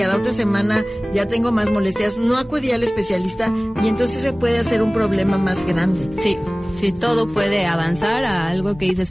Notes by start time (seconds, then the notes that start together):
Already playing: A#2 D3
0.12 A2 A3 E4 A4
0.76 B4
1.03 E4 G4
1.67 C5
1.96 B4
2.87 A4
3.47 A3
3.76 E2 E3 G3 D4 G4
4.65 C3 E4
5.27 D3 G4
5.56 D#3 G3 C4 F4
6.18 A4
6.47 F3
7.07 D#3
7.36 D3 D4 G4
7.40 B4
8.02 A4